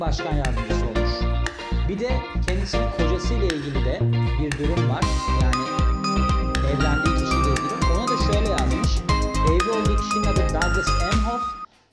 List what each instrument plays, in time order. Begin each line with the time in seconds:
0.06 fm bass G#1, muted clean electric guitar stroke
0.19 clean electric guitar F4 G#4 C5
0.32 fm bass G1, muted clean electric guitar stroke
0.44 fm bass G#1, finger snap, muted clean electric guitar stroke
0.57 clean electric guitar F4 G#4 C5
0.70 fm bass G#1, synth stab G#3 F4 C5, muted clean electric guitar stroke
0.82 muted clean electric guitar stroke
0.95 fm bass A#1, synth stab A#3 F4 D5, clean electric guitar D4 F4 A#4
1.08 muted clean electric guitar stroke
1.21 fm bass A#1, clean electric guitar D4 F4 A#4
1.33 clean electric guitar D4 F4 A#4
1.46 finger snap, muted clean electric guitar stroke
1.59 clean electric guitar D4 F4 A#4
1.71 fm bass A#1, clean electric guitar D4 F4 A#4
1.84 muted clean electric guitar stroke
1.97 muted clean electric guitar stroke
2.10 fm bass C2, clean electric guitar D4 F4 A#4
2.22 clean electric guitar D4 F4 A#4
2.35 fm bass A#1, muted clean electric guitar stroke
2.48 fm bass A#1, finger snap
2.61 muted clean electric guitar stroke
2.73 fm bass G#1, synth stab A#3 F4 D5, clean electric guitar D4 F4 A#4
2.86 muted clean electric guitar stroke
2.99 fm bass A#1, synth stab A#3 F4 D5, clean electric guitar D4 F4 A#4
3.11 muted clean electric guitar stroke
3.24 fm bass A#1, clean electric guitar D4 F4 A#4
3.37 clean electric guitar D4 F4 A#4
3.50 finger snap
3.62 muted clean electric guitar stroke
3.75 fm bass A#1, clean electric guitar D4 F4 A#4
3.88 muted clean electric guitar stroke
4.00 fm bass A#2, muted clean electric guitar stroke
4.13 clean electric guitar D4 F4 A#4
4.26 fm bass A#1, clean electric guitar D4 F4 A#4
4.39 muted clean electric guitar stroke
4.51 fm bass A#1, finger snap, muted clean electric guitar stroke
4.64 fm bass A#1, clean electric guitar D4 F4 A#4
4.77 fm bass A#2, synth stab A#3 F4 D5, muted clean electric guitar stroke
4.89 muted clean electric guitar stroke
5.02 fm bass C2, supersaw synth D#3 G3 C4, synth stab C4 G4 D#5, clean electric guitar D#4 G4 C5, synth bell C6, kick, crash
5.15 muted clean electric guitar stroke
5.27 fm bass C2, clean electric guitar D#4 G4 C5
5.40 clean electric guitar D#4 G4 C5, kick
5.53 synth bell D#6, finger snap, muted clean electric guitar stroke
5.65 clean electric guitar D#4 G4 C5
5.78 fm bass A#1, clean electric guitar D#4 G4 C5, kick
5.91 muted clean electric guitar stroke
6.04 synth bell D#6, muted clean electric guitar stroke
6.16 fm bass C2, clean electric guitar D#4 G4 C5
6.29 synth stab C4 G4 C5, clean electric guitar D#4 G4 C5, kick
6.42 fm bass A#1, muted clean electric guitar stroke
6.55 fm bass C2, finger snap
6.67 muted clean electric guitar stroke
6.80 fm bass A#1, clean electric guitar D#4 G4 C5, synth bell F6
6.93 muted clean electric guitar stroke
7.05 fm bass C2, supersaw synth F3, synth stab C4 G4 D#5, clean electric guitar D#4 G4 C5, synth bell D#6, kick, closed hi-hat
7.18 muted clean electric guitar stroke, closed hi-hat
7.31 fm bass C2, clean electric guitar D#4 G4 C5, synth bell D6, closed hi-hat
7.43 clean electric guitar D#4 G4 C5, closed hi-hat
7.56 finger snap, closed hi-hat
7.69 muted clean electric guitar stroke, closed hi-hat
7.81 fm bass A#1, clean electric guitar D#4 G4 C5, synth bell C6, kick, closed hi-hat
7.94 muted clean electric guitar stroke, closed hi-hat
8.07 synth bell D#6, muted clean electric guitar stroke, closed hi-hat
8.20 fm bass C2, clean electric guitar D#4 G4 C5, closed hi-hat
8.32 synth stab C4 G4 D#5, clean electric guitar D#4 G4 C5, kick, closed hi-hat
8.45 fm bass A#1, muted clean electric guitar stroke, closed hi-hat
8.58 fm bass C2, finger snap, muted clean electric guitar stroke, closed hi-hat
8.70 clean electric guitar D#4 G4 C5, closed hi-hat
8.83 fm bass G1, muted clean electric guitar stroke, kick, closed hi-hat
8.96 muted clean electric guitar stroke, closed hi-hat
9.09 fm bass G#1, supersaw synth G#3, synth stab C4 G#4 D#5, clean electric guitar D#4 G#4 C5, synth bell C6, kick, closed hi-hat
9.21 muted clean electric guitar stroke, closed hi-hat
9.34 fm bass G#1, clean electric guitar D#4 G#4 C5, closed hi-hat
9.47 clean electric guitar D#4 G#4 C5, kick, closed hi-hat
9.60 synth bell D#6, finger snap, muted clean electric guitar stroke, closed hi-hat
9.72 clean electric guitar D#4 G#4 C5, closed hi-hat
9.85 fm bass G1, clean electric guitar D#4 G#4 C5, kick, closed hi-hat
9.98 muted clean electric guitar stroke, closed hi-hat
10.11 synth bell D#6, muted clean electric guitar stroke, closed hi-hat
10.23 fm bass G#1, clean electric guitar D#4 G#4 C5, closed hi-hat
10.36 synth stab C4 G#4 D#5, clean electric guitar D#4 G#4 C5, kick, closed hi-hat
10.49 fm bass G1, muted clean electric guitar stroke, closed hi-hat
10.62 fm bass G#1, synth bell F6, finger snap, closed hi-hat
10.74 muted clean electric guitar stroke, closed hi-hat
10.87 fm bass G1, clean electric guitar D#4 G#4 C5, synth bell D#6, closed hi-hat
11.00 muted clean electric guitar stroke, closed hi-hat
11.12 kick, snare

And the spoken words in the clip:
başkan yardımcısı olmuş. Bir de kendisinin kocası ile ilgili de bir durum var. Yani evlendiği kişiyle ilgili. Ona da şöyle yazmış. Evli olduğu kişinin adı Douglas Emhoff.